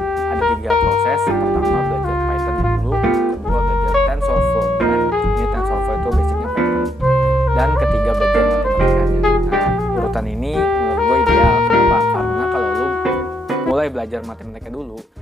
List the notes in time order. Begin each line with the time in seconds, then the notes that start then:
Already playing: D#2 G4
0.41 A#4
0.70 A#4
0.82 G2
1.27 D#3 G3 D4 F4 G4
1.54 D2
1.61 G4
1.71 C#2
2.04 F4
2.58 A1
2.63 F4
2.92 G4
3.03 G1 A3 B3 F4
3.45 F#1 G#4
3.49 A#4
3.94 C#5
4.22 C#5
4.36 A#1
4.80 F3 A#3 D#4 A#4
5.12 G#4
5.24 G1
5.56 G4
5.97 D2
6.11 D2 F#4
6.16 G4
6.34 G#4
6.44 B4
6.57 F3 B3 D4
7.00 C2 C5
7.48 A#4
7.77 D5
7.89 G1
8.20 D5
8.34 D#3 A#3 D4
8.64 C5
8.77 F1 F3 G#3 D#4 G4
9.23 G#4
9.51 G#3 D4 G4, muted upright bass stroke
9.66 A#1
9.78 G#4
9.89 G4
9.97 F4
10.04 G4
10.55 D#2 G4
10.98 A#4
11.26 D2 D#3 G3 D4 F4 A#4
11.43 A#2
11.70 D#3 G3 D4 F4 A#4
11.87 A2
12.15 F#4
13.05 D3 C4 F#4 B4
13.49 D3 C4 F#4 B4
13.66 E4